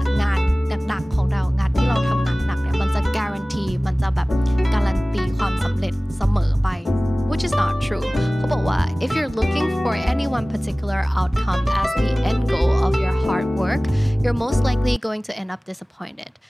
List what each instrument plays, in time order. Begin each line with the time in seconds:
Already playing: upright bass C#2, grand piano A3 C#4 D4 F#4
0.02 mandolin B4, shaker
0.16 low conga, shaker
0.34 mandolin A4, shaker
0.48 upright bass D2, shaker
0.65 shaker
0.80 shaker
0.99 high conga, shaker
1.12 upright bass C2, low conga, shaker
1.29 shaker
1.43 low conga, shaker
1.61 high conga, shaker
1.74 upright bass B1, grand piano A3 C#4 D4 F#4, mandolin A4, shaker
1.93 mandolin C#5, shaker
2.07 high conga, shaker
2.25 mandolin B4, shaker
2.39 upright bass C#2, high conga, shaker
2.57 shaker
2.70 mandolin A4, low conga, shaker
2.88 shaker
3.02 upright bass D2, mandolin B4, shaker
3.20 shaker
3.35 shaker
3.53 high conga, shaker
3.67 upright bass C2, low conga, shaker
3.84 high conga, shaker
3.99 low conga, shaker
4.16 high conga, shaker
4.29 upright bass B1, grand piano A3 C#4 D4 F#4, shaker
4.49 shaker
4.58 mandolin F#4
4.63 mandolin E4, shaker
4.80 shaker
4.95 upright bass A1, shaker
5.12 shaker
5.18 mandolin F#4
5.27 low conga, shaker
5.39 mandolin A4
5.45 shaker
5.58 upright bass F#1, mandolin B4, shaker
5.76 shaker
5.92 shaker
6.10 high conga, shaker
6.22 upright bass G1, low conga, shaker
6.41 high conga, shaker
6.55 low conga, shaker
6.72 muted upright bass stroke, high conga, shaker
6.85 upright bass F#1, grand piano A3 C4 E4 F#4, shaker
7.05 shaker
7.18 shaker
7.35 shaker
7.50 upright bass G1, mandolin D5, shaker
7.68 shaker
7.82 low conga, shaker
8.00 mandolin C5, shaker
8.13 upright bass B1, grand piano A3 D4 D#4 G4, mandolin B4, shaker
8.32 shaker
8.47 shaker
8.65 high conga, shaker
8.78 upright bass F2, low conga, shaker
8.96 high conga, shaker
9.10 mandolin A4, low conga, shaker
9.28 muted upright bass stroke, high conga, shaker
9.40 upright bass E2, grand piano G3 B3 D4 F#4, mandolin G4, shaker
9.60 mandolin F#4, shaker
9.75 shaker
9.92 mandolin E4, shaker
10.06 upright bass D2, shaker
10.24 shaker
10.37 low conga, shaker
10.56 shaker
10.69 upright bass C#2, shaker
10.87 shaker
11.03 shaker
11.21 high conga, shaker
11.33 upright bass A#1, mandolin A4, low conga, shaker
11.51 mandolin C#5, high conga, shaker
11.65 mandolin D5, low conga, shaker
11.82 mandolin E5, muted upright bass stroke, high conga, shaker
11.95 upright bass A1, grand piano B3 C4 E4 G4, mandolin C5, shaker
12.15 mandolin B4, shaker
12.29 mandolin A4, shaker
12.46 mandolin G4, shaker
12.60 upright bass C2, shaker
12.78 shaker
12.92 mandolin A4, low conga, shaker
13.11 shaker
13.23 upright bass D2, grand piano A3 C4 D#4 F4, shaker
13.32 grand piano F#4
13.41 shaker
13.57 shaker
13.75 high conga, shaker
13.88 upright bass G#1, low conga, shaker
14.05 high conga, shaker
14.20 low conga, shaker
14.37 muted upright bass stroke, high conga, shaker
14.50 upright bass G1, grand piano A3 A#3 D4 F#4, shaker
14.57 grand piano B3
14.70 shaker
14.85 shaker